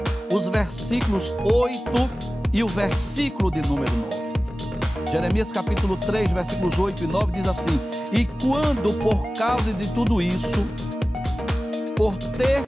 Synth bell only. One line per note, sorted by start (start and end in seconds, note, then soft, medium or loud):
0.30 0.47 D#5 medium
1.39 1.46 G#5 medium
1.62 2.29 F#5 medium
3.53 3.68 F#5 medium
4.11 4.27 D#5 medium
5.07 5.15 F#5 medium
5.19 5.26 F#5 medium
6.02 6.12 D#5 medium
6.15 6.22 F#5 medium
6.26 6.34 F#5 medium
6.50 6.58 D#5 medium
6.62 6.69 D#5 medium
7.34 7.49 F#5 medium
7.92 8.08 D#5 medium
9.00 9.07 G#5 medium
9.11 9.20 G#5 medium
9.24 9.91 F#5 medium
11.15 11.29 F#5 medium
11.73 11.89 D#5 medium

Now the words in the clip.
os versículos 8 e o versículo de número 9. Jeremias capítulo 3, versículos 8 e 9 diz assim: E quando por causa de tudo isso, por ter